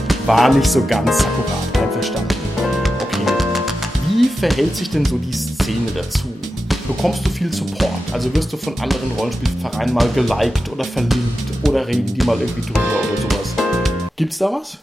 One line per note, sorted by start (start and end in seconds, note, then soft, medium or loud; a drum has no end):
0.00 1.72 G#3 medium
0.00 1.72 A#3 medium
0.00 1.73 D#4 loud
0.09 kick loud
0.09 snare loud
0.09 clap loud
0.09 muted conga soft
0.24 0.33 A#1 medium
0.37 0.75 A#3 medium
0.37 0.75 D#4 medium
0.37 0.75 G#4 medium
0.37 0.75 A#4 loud
0.37 closed hi-hat medium
0.37 muted conga soft
0.37 high conga medium
0.51 0.61 A#1 medium
0.51 closed hi-hat medium
0.51 low conga medium
0.65 0.84 F2 medium
0.65 kick loud
0.65 closed hi-hat loud
0.92 1.12 D#2 medium
0.92 closed hi-hat medium
0.92 muted conga soft
0.92 high conga medium
1.06 1.43 A#3 loud
1.06 1.43 D#4 medium
1.06 1.43 G#4 loud
1.06 1.43 C5 loud
1.06 closed hi-hat soft
1.19 1.39 C2 medium
1.19 kick loud
1.19 snare loud
1.19 clap medium
1.19 high conga medium
1.34 closed hi-hat soft
1.47 1.67 F1 medium
1.47 open hi-hat medium
1.47 muted conga soft
1.47 low conga medium
1.62 closed hi-hat medium
1.74 1.85 F#1 loud
1.74 2.57 F#3 medium
1.74 2.19 G#3 medium
1.74 2.19 E4 medium
1.74 2.57 E4 medium
1.74 2.20 F#4 medium
1.74 2.57 G#4 medium
1.74 2.20 B4 medium
1.74 2.57 B4 medium
1.74 kick loud
1.74 closed hi-hat medium
1.74 low conga medium
2.02 closed hi-hat medium
2.02 muted conga soft
2.02 high conga medium
2.16 2.26 A#1 medium
2.16 closed hi-hat medium
2.16 high conga medium
2.30 kick loud
2.30 snare loud
2.30 clap loud
2.45 2.54 G#1 medium
2.45 closed hi-hat soft
2.57 2.96 C2 medium
2.57 3.94 C3 medium
2.57 3.12 A#3 medium
2.57 3.93 A#3 medium
2.57 3.12 D4 medium
2.57 3.94 D4 medium
2.57 3.12 F4 medium
2.57 3.94 F4 medium
2.57 2.64 B4 medium
2.57 closed hi-hat medium
2.57 high conga medium
2.64 3.16 C5 medium
2.72 closed hi-hat soft
2.72 low conga medium
2.85 kick loud
2.85 clap medium
2.85 muted conga soft
3.01 clap medium
3.12 3.32 G2 medium
3.12 clap medium
3.12 high conga medium
3.26 3.63 A#3 loud
3.26 3.63 D4 loud
3.26 3.63 F4 medium
3.26 3.63 C5 loud
3.26 clap medium
3.40 3.59 F2 loud
3.40 kick loud
3.40 clap medium
3.40 high conga medium
3.55 clap medium
3.55 high conga medium
3.68 3.87 A1 medium
3.68 clap loud
3.68 low conga medium
3.83 clap loud
3.95 4.05 A#1 loud
3.95 kick medium
3.95 closed hi-hat medium
3.95 muted conga soft
4.23 closed hi-hat medium
4.23 high conga medium
4.37 4.47 C2 medium
4.37 closed hi-hat soft
4.37 high conga medium
4.50 kick loud
4.50 snare loud
4.50 clap medium
4.65 4.74 A#1 medium
4.65 closed hi-hat soft
4.78 closed hi-hat medium
4.78 high conga medium
4.92 5.02 A#1 medium
4.92 closed hi-hat soft
4.92 low conga medium
5.05 5.25 F2 medium
5.05 kick loud
5.05 closed hi-hat medium
5.05 muted conga soft
5.33 5.52 D#2 medium
5.33 closed hi-hat medium
5.33 muted conga soft
5.33 high conga medium
5.47 closed hi-hat soft
5.60 5.79 C2 medium
5.60 kick loud
5.60 snare loud
5.60 clap medium
5.60 high conga medium
5.75 closed hi-hat soft
5.88 6.07 F1 medium
5.88 closed hi-hat medium
5.88 muted conga soft
5.88 low conga medium
6.03 closed hi-hat medium
6.15 6.25 F#1 loud
6.15 kick loud
6.15 closed hi-hat medium
6.15 muted conga soft
6.43 closed hi-hat medium
6.43 muted conga soft
6.43 high conga medium
6.57 6.66 A#1 medium
6.57 closed hi-hat soft
6.57 high conga medium
6.70 kick loud
6.70 snare loud
6.70 clap medium
6.70 muted conga soft
6.85 6.94 G#1 medium
6.97 7.37 C2 medium
6.97 closed hi-hat medium
6.97 high conga medium
7.12 closed hi-hat soft
7.12 low conga medium
7.25 kick loud
7.25 closed hi-hat medium
7.25 muted conga soft
7.52 7.72 G2 medium
7.52 closed hi-hat medium
7.52 muted conga soft
7.52 high conga medium
7.67 closed hi-hat soft
7.80 8.00 F2 medium
7.80 kick loud
7.80 snare loud
7.80 clap medium
7.80 muted conga soft
7.80 high conga medium
7.95 closed hi-hat soft
8.07 8.27 A1 medium
8.07 closed hi-hat medium
8.07 muted conga soft
8.07 low conga medium
8.23 closed hi-hat medium
8.35 8.46 A#1 loud
8.35 kick loud
8.35 closed hi-hat medium
8.50 closed hi-hat soft
8.63 closed hi-hat medium
8.63 high conga medium
8.77 8.86 C2 medium
8.77 closed hi-hat soft
8.77 high conga medium
8.91 kick loud
8.91 snare loud
8.91 clap medium
9.05 9.14 A#1 medium
9.18 closed hi-hat medium
9.18 muted conga soft
9.18 high conga medium
9.32 9.42 A#1 medium
9.32 closed hi-hat soft
9.32 low conga medium
9.45 9.65 F2 medium
9.45 kick loud
9.45 closed hi-hat medium
9.45 muted conga soft
9.73 9.93 D#2 medium
9.73 closed hi-hat medium
9.73 muted conga soft
9.73 high conga medium
9.87 closed hi-hat soft
10.00 10.20 C2 medium
10.00 kick loud
10.00 snare loud
10.00 clap medium
10.00 muted conga soft
10.00 high conga medium
10.28 10.48 F1 medium
10.28 closed hi-hat medium
10.28 muted conga soft
10.28 low conga medium
10.43 closed hi-hat medium
10.55 10.66 F#1 loud
10.55 kick loud
10.55 closed hi-hat medium
10.55 muted conga soft
10.55 low conga medium
10.83 closed hi-hat medium
10.83 high conga medium
10.97 11.07 A#1 medium
10.97 closed hi-hat soft
10.97 high conga medium
11.11 kick loud
11.11 snare loud
11.11 clap medium
11.25 11.34 G#1 medium
11.38 11.77 C2 medium
11.38 closed hi-hat medium
11.38 muted conga soft
11.38 high conga medium
11.52 closed hi-hat soft
11.52 low conga medium
11.65 kick loud
11.65 closed hi-hat medium
11.93 12.12 G2 medium
11.93 closed hi-hat medium
11.93 high conga medium
12.08 closed hi-hat soft
12.20 12.40 F2 medium
12.20 kick loud
12.20 snare loud
12.20 clap medium
12.20 high conga medium
12.48 12.68 A1 medium
12.48 closed hi-hat medium
12.48 muted conga soft
12.48 low conga medium
12.63 closed hi-hat medium
12.74 12.86 A#1 loud
12.74 13.20 A#3 medium
12.74 13.20 D#4 medium
12.74 13.20 F4 medium
12.74 13.20 G#4 medium
12.74 13.21 C5 loud
12.74 kick loud
12.74 crash loud
12.74 muted conga soft
12.74 low conga medium
12.90 closed hi-hat soft
13.03 closed hi-hat medium
13.03 high conga medium
13.17 13.27 C2 medium
13.17 closed hi-hat medium
13.17 high conga medium
13.30 kick loud
13.30 snare loud
13.30 clap medium
13.30 closed hi-hat loud
13.30 muted conga soft
13.45 13.54 A#1 medium
13.57 13.95 A#3 loud
13.57 13.95 D#4 medium
13.57 13.96 F4 medium
13.57 13.96 G#4 medium
13.57 13.96 C5 loud
13.57 closed hi-hat medium
13.57 high conga medium
13.72 13.82 A#1 medium
13.72 closed hi-hat medium
13.72 low conga medium
13.85 14.05 F2 loud
13.85 kick loud
13.85 closed hi-hat medium
13.85 muted conga soft
14.00 closed hi-hat soft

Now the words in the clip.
war nicht so ganz akkurat. Einverstanden. Okay. Wie verhält sich denn so die Szene dazu? Bekommst du viel Support? Also wirst du von anderen Rollenspielvereinen mal geliked oder verlinkt oder reden die mal irgendwie drüber oder sowas? Gibt's da was?